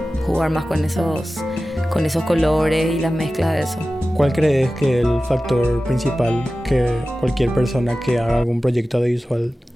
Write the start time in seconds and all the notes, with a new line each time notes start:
Already playing: E3 A#3 A#4 C5 A#5
0.14 C2 E3 A#4, high conga, maracas
0.34 C4 C5 C6, high conga, maracas
0.55 A#3 A#4 A#5, high conga, claves
0.74 F2, high conga, maracas
0.96 F3 F4 F5, high conga, maracas
1.16 high conga, claves, maracas
1.36 E3 A3 A4 C5 A5, high conga, maracas
1.56 high conga, claves, maracas
1.77 F2 E3 F4 C5 F5 F6, high conga, maracas
1.98 A3 E5, high conga, maracas
2.18 A3 A4 F5 A5, high conga, maracas
2.38 B1, high conga, claves, maracas
2.58 F3 A3 A4 D5 A5, high conga, maracas
2.79 D#3 F#3 D#4 D#5, high conga, maracas
2.99 high conga, claves, maracas
3.19 F#3 A3 F#4 E5 F#5, high conga, maracas
3.40 F#2 A3 F#5, high conga, maracas
3.61 A3 A4 A5, high conga, maracas
3.81 F#3 F#4 F#5, high conga, claves, maracas
4.01 E2, high conga, maracas
4.22 E3 E4 E5, high conga, maracas
4.42 high conga, claves, maracas
4.62 D3 G3 G4 B4 G5, high conga, maracas
4.82 high conga, claves, maracas
5.03 B1 G3 E4 E5 E6, high conga, maracas
5.24 high conga, maracas
5.44 G3 G4 D5 G5, high conga
5.64 A1, high conga, claves, maracas
5.85 F#3 A3 A4 D5 A5, high conga, maracas
6.05 E3 G3 E4 E5, high conga, maracas
6.25 C4 G5, high conga, claves
6.46 G3 G4 G5, high conga, maracas
6.65 G#1 A#3 F#5, high conga, maracas
6.86 D#4 D#5 D#6, high conga, maracas
7.06 C4 C5 C6, high conga, claves, maracas
7.27 G1, high conga, maracas
7.47 G3 G4 G5, high conga, maracas
7.68 high conga, claves, maracas
7.88 D3 B3 B4 B5, high conga, maracas
8.08 high conga, claves, maracas
8.28 E1 G3 E4 E5 E6, high conga, maracas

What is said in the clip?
jugar más con esos, con esos colores y las mezclas de eso. ¿Cuál crees que es el factor principal que cualquier persona que haga algún proyecto audiovisual